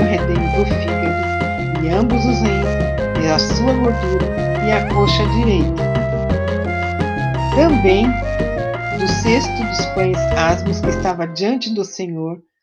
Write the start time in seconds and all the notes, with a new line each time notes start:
Already playing: F2 D#5
0.01 F3 F4 F5, high bongo, high conga, low timbale, short guiro
0.18 C2 G#3 G#4 C5, high bongo, high conga, high timbale, short guiro
0.35 G5, high bongo, high conga, low conga, high timbale, long guiro
0.53 G#3 G#4 C5, high bongo, high conga
0.70 F2 D#5, high bongo, low bongo, high conga, high timbale, low timbale, short guiro
0.88 G#3 G#4 C5 F5, high bongo, high conga, high timbale, short guiro
1.06 F3 F4 F5, high bongo, high conga, long guiro
1.23 high bongo, high conga, high timbale
1.40 G#3 G#4 C5, high bongo, high conga, high timbale, low timbale, short guiro
1.58 C2 F3 F4 F5, high bongo, high conga, short guiro
1.75 high bongo, high conga, high timbale, long guiro
1.93 G#3 G#4 C5, high conga, high timbale
2.10 C#2 G5, high bongo, low bongo, high conga, high timbale, low timbale, short guiro
2.27 F3 F4 F5, high bongo, short guiro
2.45 F5, high bongo, high conga, high timbale, long guiro
2.62 G#3 G#4 C5 D#5, high conga, high timbale
2.80 F3 F4 F5, high bongo, high conga, low timbale, short guiro
2.97 G#1 G#3 G#4 C5, high bongo, high conga, high timbale, short guiro
3.15 high bongo, high conga, low conga, high timbale, long guiro
3.32 G#3 G#4 C5, high bongo, high conga, low conga
3.49 C#2 A#4, high bongo, low bongo, high conga, high timbale, low timbale, short guiro
3.67 G#3 G#4 C5, high bongo, high conga, high timbale, short guiro
3.84 F3 F4 C5 F5, high bongo, high conga, long guiro
4.02 high bongo, high conga, high timbale
4.19 G#3 G#4 C5 D#5, high bongo, high conga, high timbale, low timbale, short guiro
4.37 C#2 F3 F4 F5, high bongo, high conga, short guiro
4.55 F5, high bongo, high conga, high timbale, long guiro
4.72 G#3 G#4 C5, high conga, high timbale
4.90 C2 C6, high bongo, low bongo, high conga, high timbale, low timbale, short guiro
5.07 E3 E4 E5, high bongo, high conga, short guiro
5.25 A#5, high bongo, high conga, high timbale, long guiro
5.42 G3 G4 A#4, high conga, high timbale
5.59 E3 E4 E5, high bongo, high conga, low timbale, short guiro
5.77 C2 G3 G4 A#4 E5, high bongo, high conga, high timbale, short guiro
5.95 high bongo, high conga, low conga, high timbale, long guiro
6.12 G3 G4 A#4, high bongo, high conga, low conga
6.29 F2 C#5, high bongo, low bongo, high conga, high timbale, low timbale, short guiro
6.47 G#3 G#4 C5, high bongo, high conga, high timbale, short guiro
6.65 F3 F4 F5, high bongo, high conga, long guiro
6.82 high bongo, high conga, high timbale
6.99 G#3 G#4 C5 G#5, high bongo, high conga, high timbale, low timbale, short guiro
7.16 C2 E3 E4 E5, high bongo, short guiro
7.34 A#5, high bongo, high conga, high timbale, long guiro
7.52 G3 G4 A#4, high conga, high timbale
7.69 G1 G5, high bongo, low bongo, high conga, high timbale, low timbale, short guiro
7.87 F3 F4 F5, high bongo, short guiro
8.04 F5, high bongo, high conga, high timbale, long guiro
8.22 C#4 C#5 D#5, high bongo, high conga
8.39 A#3 A#4, high bongo, high conga, high timbale, low timbale, short guiro
8.56 A#1 F4 C#5 F5, high bongo, high conga, short guiro
8.74 F5, high bongo, high conga, high timbale, long guiro
8.92 G#3 G#4, high bongo, high conga
8.99 G#5
9.08 G1, high bongo, low bongo, high conga, high timbale, low timbale, short guiro
9.23 F3 F4 A#5, high timbale
9.27 high conga, short guiro
9.44 F3 F4 G5, high bongo, high conga, long guiro
9.61 F5, high bongo, high conga, high timbale
9.79 C#4 C#5, high bongo, high conga, high timbale, low timbale, short guiro
9.96 C2 F5, high conga, short guiro
10.14 E4 E5, high bongo, high conga, high timbale, long guiro
10.31 E2 A#3 A#4, high bongo, high conga, high timbale
10.48 F2, high bongo, low bongo, high conga, low timbale, short guiro
10.66 G#3 G#4, high bongo, high conga, high timbale, short guiro
10.83 F1 F3 C4 D#4 F4 G4 G#4 C5, low bongo, low conga, low timbale, long guiro